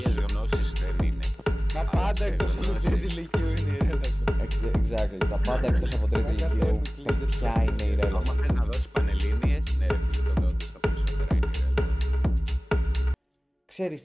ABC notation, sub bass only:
X:1
M:4/4
L:1/8
Q:1/4=128
K:Cdor
V:1 name="Sub bass" clef=bass
G,,, G,,,4 G,,, G,,,2 | G,,, G,,,4 z G,,2 | G,,, G,,,4 G,,, G,,,2 | C,, C,,4 z G,,,2 |
C,, C,,4 C,, C,,2 | C,, C,,4 z G,,,2 | C,, C,,4 C,, C,,2 |]